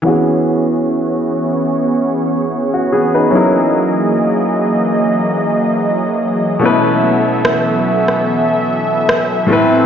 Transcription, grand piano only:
0, 0, Header, 1, 2, 480
1, 0, Start_track
1, 0, Key_signature, 4, "major"
1, 0, Tempo, 821918
1, 24, Time_signature, 4, 2, 24, 8
1, 5755, End_track
2, 0, Start_track
2, 0, Title_t, "Grand piano"
2, 0, Program_c, 0, 0
2, 12, Note_on_c, 0, 52, 69
2, 20, Note_on_c, 0, 59, 63
2, 29, Note_on_c, 0, 61, 61
2, 38, Note_on_c, 0, 66, 63
2, 47, Note_on_c, 0, 68, 71
2, 120, Control_c, 0, 64, 127
2, 1438, Note_off_c, 0, 59, 0
2, 1443, Note_off_c, 0, 61, 0
2, 1447, Note_off_c, 0, 66, 0
2, 1452, Note_off_c, 0, 68, 0
2, 1598, Note_on_c, 0, 66, 60
2, 1700, Note_off_c, 0, 66, 0
2, 1708, Note_on_c, 0, 68, 67
2, 1712, Note_on_c, 0, 59, 58
2, 1829, Note_off_c, 0, 68, 0
2, 1831, Note_off_c, 0, 59, 0
2, 1837, Note_on_c, 0, 71, 62
2, 1840, Note_on_c, 0, 63, 52
2, 1914, Note_off_c, 0, 52, 0
2, 1929, Note_on_c, 0, 54, 67
2, 1934, Note_off_c, 0, 63, 0
2, 1935, Note_on_c, 0, 61, 60
2, 1943, Note_on_c, 0, 63, 59
2, 1950, Control_c, 0, 64, 0
2, 1951, Note_on_c, 0, 64, 63
2, 1957, Note_on_c, 0, 68, 61
2, 1965, Note_on_c, 0, 70, 73
2, 2055, Control_c, 0, 64, 127
2, 2063, Note_off_c, 0, 71, 0
2, 3833, Note_off_c, 0, 54, 0
2, 3836, Note_off_c, 0, 61, 0
2, 3840, Note_off_c, 0, 63, 0
2, 3844, Note_off_c, 0, 64, 0
2, 3847, Note_off_c, 0, 68, 0
2, 3850, Note_on_c, 0, 47, 67
2, 3851, Note_off_c, 0, 70, 0
2, 3860, Note_on_c, 0, 57, 58
2, 3868, Note_on_c, 0, 61, 61
2, 3872, Control_c, 0, 64, 0
2, 3877, Note_on_c, 0, 64, 63
2, 3887, Note_on_c, 0, 71, 77
2, 3962, Control_c, 0, 64, 127
2, 5514, Note_off_c, 0, 47, 0
2, 5518, Note_off_c, 0, 57, 0
2, 5523, Note_off_c, 0, 61, 0
2, 5527, Note_off_c, 0, 64, 0
2, 5527, Note_on_c, 0, 45, 71
2, 5532, Note_off_c, 0, 71, 0
2, 5537, Note_on_c, 0, 57, 66
2, 5547, Note_on_c, 0, 60, 66
2, 5552, Control_c, 0, 64, 0
2, 5555, Note_on_c, 0, 64, 63
2, 5564, Note_on_c, 0, 71, 79
2, 5655, Control_c, 0, 64, 127
2, 5755, Note_off_c, 0, 45, 0
2, 5755, Note_off_c, 0, 57, 0
2, 5755, Note_off_c, 0, 60, 0
2, 5755, Note_off_c, 0, 64, 0
2, 5755, Note_off_c, 0, 71, 0
2, 5755, End_track
0, 0, End_of_file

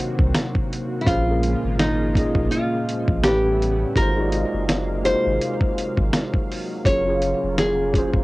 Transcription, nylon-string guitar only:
0, 0, Header, 1, 2, 480
1, 0, Start_track
1, 0, Tempo, 722892
1, 709, Time_signature, 4, 2, 24, 8
1, 5466, End_track
2, 0, Start_track
2, 0, Title_t, "Nylon-string guitar"
2, 0, Program_c, 0, 24
2, 0, Note_on_c, 0, 72, 103
2, 442, Note_off_c, 0, 72, 0
2, 671, Note_on_c, 0, 64, 69
2, 709, Note_on_c, 0, 65, 93
2, 710, Note_off_c, 0, 64, 0
2, 1188, Note_off_c, 0, 65, 0
2, 1191, Note_on_c, 0, 63, 84
2, 1663, Note_off_c, 0, 63, 0
2, 1666, Note_on_c, 0, 65, 96
2, 2148, Note_on_c, 0, 67, 87
2, 2162, Note_off_c, 0, 65, 0
2, 2602, Note_off_c, 0, 67, 0
2, 2633, Note_on_c, 0, 70, 104
2, 3325, Note_off_c, 0, 70, 0
2, 3353, Note_on_c, 0, 72, 107
2, 4285, Note_off_c, 0, 72, 0
2, 4552, Note_on_c, 0, 73, 97
2, 5004, Note_off_c, 0, 73, 0
2, 5038, Note_on_c, 0, 68, 85
2, 5466, Note_off_c, 0, 68, 0
2, 5466, End_track
0, 0, End_of_file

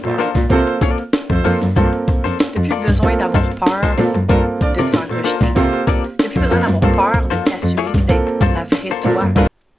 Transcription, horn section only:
0, 0, Header, 1, 2, 480
1, 0, Start_track
1, 0, Key_signature, -2, "minor"
1, 0, Tempo, 632911
1, 1337, Time_signature, 4, 2, 24, 8
1, 7186, End_track
2, 0, Start_track
2, 0, Title_t, "Horn section"
2, 0, Program_c, 0, 61
2, 35, Note_on_c, 0, 69, 83
2, 36, Note_on_c, 0, 65, 82
2, 36, Note_on_c, 0, 72, 86
2, 122, Note_off_c, 0, 65, 0
2, 122, Note_off_c, 0, 69, 0
2, 122, Note_off_c, 0, 72, 0
2, 143, Note_on_c, 0, 62, 84
2, 143, Note_on_c, 0, 70, 89
2, 145, Note_on_c, 0, 65, 81
2, 218, Note_off_c, 0, 62, 0
2, 218, Note_off_c, 0, 70, 0
2, 220, Note_off_c, 0, 65, 0
2, 387, Note_on_c, 0, 65, 112
2, 388, Note_on_c, 0, 69, 110
2, 389, Note_on_c, 0, 72, 127
2, 575, Note_off_c, 0, 65, 0
2, 576, Note_off_c, 0, 69, 0
2, 577, Note_off_c, 0, 72, 0
2, 991, Note_on_c, 0, 65, 81
2, 991, Note_on_c, 0, 72, 98
2, 992, Note_on_c, 0, 69, 85
2, 1180, Note_off_c, 0, 72, 0
2, 1181, Note_off_c, 0, 65, 0
2, 1181, Note_off_c, 0, 69, 0
2, 3259, Note_on_c, 0, 65, 99
2, 3260, Note_on_c, 0, 62, 99
2, 3260, Note_on_c, 0, 70, 112
2, 3335, Note_off_c, 0, 62, 0
2, 3335, Note_off_c, 0, 65, 0
2, 3335, Note_off_c, 0, 70, 0
2, 3498, Note_on_c, 0, 74, 86
2, 3499, Note_on_c, 0, 70, 78
2, 3500, Note_on_c, 0, 62, 77
2, 3574, Note_off_c, 0, 70, 0
2, 3574, Note_off_c, 0, 74, 0
2, 3575, Note_off_c, 0, 62, 0
2, 3864, Note_on_c, 0, 65, 78
2, 3864, Note_on_c, 0, 69, 85
2, 3865, Note_on_c, 0, 72, 86
2, 3954, Note_off_c, 0, 65, 0
2, 3954, Note_off_c, 0, 69, 0
2, 3955, Note_off_c, 0, 72, 0
2, 3981, Note_on_c, 0, 62, 74
2, 3982, Note_on_c, 0, 70, 86
2, 3983, Note_on_c, 0, 65, 82
2, 4056, Note_off_c, 0, 62, 0
2, 4057, Note_off_c, 0, 65, 0
2, 4057, Note_off_c, 0, 70, 0
2, 4217, Note_on_c, 0, 65, 109
2, 4218, Note_on_c, 0, 69, 113
2, 4218, Note_on_c, 0, 72, 118
2, 4409, Note_off_c, 0, 65, 0
2, 4409, Note_off_c, 0, 69, 0
2, 4409, Note_off_c, 0, 72, 0
2, 4820, Note_on_c, 0, 65, 84
2, 4821, Note_on_c, 0, 72, 88
2, 4825, Note_on_c, 0, 69, 79
2, 5014, Note_off_c, 0, 65, 0
2, 5014, Note_off_c, 0, 72, 0
2, 5017, Note_off_c, 0, 69, 0
2, 7099, Note_on_c, 0, 62, 107
2, 7101, Note_on_c, 0, 65, 103
2, 7102, Note_on_c, 0, 70, 117
2, 7176, Note_off_c, 0, 62, 0
2, 7178, Note_off_c, 0, 65, 0
2, 7178, Note_off_c, 0, 70, 0
2, 7186, End_track
0, 0, End_of_file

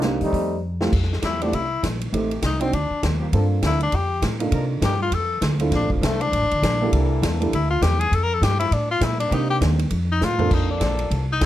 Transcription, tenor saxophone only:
0, 0, Header, 1, 2, 480
1, 0, Start_track
1, 0, Key_signature, -1, "major"
1, 0, Tempo, 299551
1, 1487, Time_signature, 4, 2, 24, 8
1, 18351, End_track
2, 0, Start_track
2, 0, Title_t, "Tenor saxophone"
2, 0, Program_c, 0, 66
2, 2003, Note_on_c, 0, 64, 83
2, 2278, Note_on_c, 0, 62, 82
2, 2302, Note_off_c, 0, 64, 0
2, 2474, Note_on_c, 0, 64, 80
2, 2498, Note_off_c, 0, 62, 0
2, 2942, Note_off_c, 0, 64, 0
2, 3939, Note_on_c, 0, 63, 79
2, 4180, Note_on_c, 0, 60, 84
2, 4204, Note_off_c, 0, 63, 0
2, 4392, Note_on_c, 0, 62, 73
2, 4416, Note_off_c, 0, 60, 0
2, 4862, Note_off_c, 0, 62, 0
2, 5876, Note_on_c, 0, 64, 96
2, 6114, Note_off_c, 0, 64, 0
2, 6135, Note_on_c, 0, 62, 91
2, 6337, Note_on_c, 0, 67, 81
2, 6361, Note_off_c, 0, 62, 0
2, 6795, Note_off_c, 0, 67, 0
2, 7764, Note_on_c, 0, 67, 85
2, 8018, Note_off_c, 0, 67, 0
2, 8044, Note_on_c, 0, 65, 93
2, 8237, Note_on_c, 0, 69, 84
2, 8261, Note_off_c, 0, 65, 0
2, 8705, Note_off_c, 0, 69, 0
2, 9218, Note_on_c, 0, 62, 77
2, 9465, Note_off_c, 0, 62, 0
2, 9495, Note_on_c, 0, 53, 49
2, 9681, Note_on_c, 0, 57, 89
2, 9705, Note_off_c, 0, 53, 0
2, 9957, Note_on_c, 0, 62, 103
2, 9981, Note_off_c, 0, 57, 0
2, 11101, Note_off_c, 0, 62, 0
2, 12094, Note_on_c, 0, 64, 76
2, 12333, Note_off_c, 0, 64, 0
2, 12342, Note_on_c, 0, 65, 88
2, 12541, Note_on_c, 0, 67, 91
2, 12565, Note_off_c, 0, 65, 0
2, 12811, Note_on_c, 0, 68, 102
2, 12835, Note_off_c, 0, 67, 0
2, 13050, Note_on_c, 0, 69, 84
2, 13074, Note_off_c, 0, 68, 0
2, 13191, Note_on_c, 0, 70, 109
2, 13215, Note_off_c, 0, 69, 0
2, 13364, Note_on_c, 0, 69, 86
2, 13388, Note_off_c, 0, 70, 0
2, 13513, Note_on_c, 0, 67, 89
2, 13537, Note_off_c, 0, 69, 0
2, 13760, Note_off_c, 0, 67, 0
2, 13770, Note_on_c, 0, 64, 96
2, 13987, Note_on_c, 0, 62, 83
2, 14012, Note_off_c, 0, 64, 0
2, 14266, Note_off_c, 0, 62, 0
2, 14277, Note_on_c, 0, 65, 105
2, 14494, Note_on_c, 0, 64, 94
2, 14518, Note_off_c, 0, 65, 0
2, 14728, Note_off_c, 0, 64, 0
2, 14738, Note_on_c, 0, 62, 91
2, 14962, Note_on_c, 0, 63, 82
2, 14986, Note_off_c, 0, 62, 0
2, 15216, Note_off_c, 0, 63, 0
2, 15225, Note_on_c, 0, 67, 101
2, 15338, Note_off_c, 0, 67, 0
2, 16211, Note_on_c, 0, 63, 92
2, 16417, Note_on_c, 0, 65, 102
2, 16441, Note_off_c, 0, 63, 0
2, 16898, Note_on_c, 0, 63, 80
2, 16922, Note_off_c, 0, 65, 0
2, 17145, Note_off_c, 0, 63, 0
2, 17154, Note_on_c, 0, 62, 80
2, 17768, Note_off_c, 0, 62, 0
2, 18143, Note_on_c, 0, 63, 96
2, 18351, Note_off_c, 0, 63, 0
2, 18351, End_track
0, 0, End_of_file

